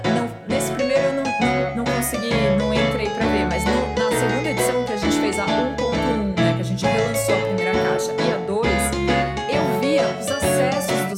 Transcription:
Already playing: upright bass A1
0.04 steel-string acoustic guitar C#3 E3 A3 C#4 F#4
0.49 upright bass F#1, steel-string acoustic guitar C#3 E3 A3 C#4 F#4
0.79 steel-string acoustic guitar C#5
0.95 steel-string acoustic guitar C#3 E3 A3 C#4 F#4 E5
1.25 steel-string acoustic guitar G#5
1.40 upright bass C#2, steel-string acoustic guitar C#3 F#3 B3 C#4 F#4 F#5
1.69 steel-string acoustic guitar E5
1.86 steel-string acoustic guitar C#3 F#3 B3 C#4 F#4 D#5
2.14 steel-string acoustic guitar D5
2.30 upright bass C#2, steel-string acoustic guitar C#3 E3 A3 C#4 G#4 C#5
2.60 steel-string acoustic guitar B4
2.75 steel-string acoustic guitar C#3 E3 A3 C#4 G#4 A4
3.05 steel-string acoustic guitar G#4
3.20 upright bass D2, steel-string acoustic guitar D3 F#3 A3 D4 F#4 B4
3.51 steel-string acoustic guitar A4
3.66 steel-string acoustic guitar D3 F#3 A3 D4 F#4 G#4 B4
3.97 steel-string acoustic guitar B4
4.11 upright bass B1, steel-string acoustic guitar B2 F#3 A3 D#4 F#4 A4
4.29 steel-string acoustic guitar G#4
4.44 steel-string acoustic guitar A4
4.57 steel-string acoustic guitar B2 F#3 A3 D#4 F#4 B4
4.87 steel-string acoustic guitar G#4
5.02 upright bass E2, steel-string acoustic guitar E3 A3 D4 E4 F#4 A4
5.33 steel-string acoustic guitar A4
5.46 upright bass D2, steel-string acoustic guitar E3 A3 D4 E4 G#4 A4
5.78 steel-string acoustic guitar B4
5.92 upright bass C#2, steel-string acoustic guitar E3 A3 D4 E4 A4
6.36 upright bass B1, steel-string acoustic guitar E3 A3 D4 E4 A4
6.82 upright bass A1, steel-string acoustic guitar C#3 E3 A3 C#4 G#4 G#5
6.98 steel-string acoustic guitar E5
7.14 steel-string acoustic guitar C#5
7.28 steel-string acoustic guitar C#3 E3 A3 C#4 G#4 A4
7.58 steel-string acoustic guitar A4
7.73 upright bass F#1, steel-string acoustic guitar C#3 E3 A3 C#4 F#4
8.18 steel-string acoustic guitar C#3 E3 A3 C#4 F#4
8.63 upright bass C#2, steel-string acoustic guitar C#3 G#3 B3 F4 G#4
8.92 steel-string acoustic guitar F4
9.07 steel-string acoustic guitar C#3 G#3 B3 F4 F#4 G#4
9.37 steel-string acoustic guitar G#4
9.52 upright bass F#2, steel-string acoustic guitar C#3 E3 A3 C#4 F#4 A4
9.82 steel-string acoustic guitar C#5
9.97 steel-string acoustic guitar C#3 E3 A3 C#4 F#4 E5
10.27 steel-string acoustic guitar D5
10.41 upright bass F#2, steel-string acoustic guitar C#3 F#3 A3 D4 F#4 C#5
10.72 steel-string acoustic guitar D5
10.88 steel-string acoustic guitar C#3 F#3 A3 D4 F#4 E5

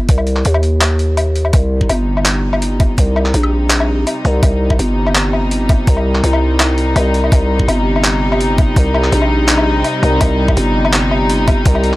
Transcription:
0.09 808-style bass C2, kick, closed hi-hat
0.18 low woodblock
0.27 closed hi-hat
0.36 clap
0.45 808-style bass D#2, closed hi-hat
0.54 low woodblock
0.63 closed hi-hat
0.81 clap, closed hi-hat, low woodblock
0.99 closed hi-hat
1.17 closed hi-hat, low woodblock
1.36 closed hi-hat
1.45 low woodblock
1.53 808-style bass C2, string section C3, kick, closed hi-hat, low woodblock
1.71 string section G3
1.77 string section D#4
1.81 kick
1.89 808-style bass G1, closed hi-hat, low woodblock
2.17 low woodblock
2.25 clap, closed hi-hat
2.53 low woodblock
2.62 closed hi-hat
2.80 kick, closed hi-hat, low woodblock
2.98 808-style bass C2, kick, closed hi-hat
3.16 low woodblock
3.26 clap
3.34 808-style bass A#1, closed hi-hat
3.43 low woodblock
3.70 clap, closed hi-hat
3.80 low woodblock
4.07 closed hi-hat, low woodblock
4.25 808-style bass C2, closed hi-hat
4.43 808-style bass C2, kick, closed hi-hat, low woodblock
4.70 kick, low woodblock
4.79 808-style bass G1, closed hi-hat
5.07 low woodblock
5.15 clap, closed hi-hat
5.33 low woodblock
5.51 closed hi-hat
5.69 kick, closed hi-hat, low woodblock
5.87 808-style bass C2, kick, closed hi-hat
5.97 low woodblock
6.15 clap
6.24 808-style bass C2, closed hi-hat
6.33 low woodblock
6.60 clap, closed hi-hat, low woodblock
6.78 closed hi-hat
6.96 808-style bass C2, closed hi-hat, low woodblock
7.14 closed hi-hat
7.24 low woodblock
7.32 808-style bass C2, kick, closed hi-hat, low woodblock
7.59 kick
7.68 808-style bass G1, closed hi-hat, low woodblock
7.96 low woodblock
8.04 clap, closed hi-hat
8.32 low woodblock
8.40 closed hi-hat
8.58 kick, closed hi-hat, low woodblock
8.76 808-style bass C2, kick, closed hi-hat
8.94 low woodblock
9.04 clap
9.12 808-style bass A#1, closed hi-hat
9.22 low woodblock
9.48 clap, closed hi-hat
9.58 low woodblock
9.84 closed hi-hat, low woodblock
10.03 808-style bass C2, closed hi-hat
10.21 808-style bass C2, kick, closed hi-hat, low woodblock
10.48 kick, low woodblock
10.57 808-style bass G1, closed hi-hat
10.85 low woodblock
10.93 clap, closed hi-hat
11.11 low woodblock
11.30 closed hi-hat
11.48 kick, closed hi-hat, low woodblock
11.65 808-style bass C2, kick, closed hi-hat
11.75 low woodblock
11.84 closed hi-hat

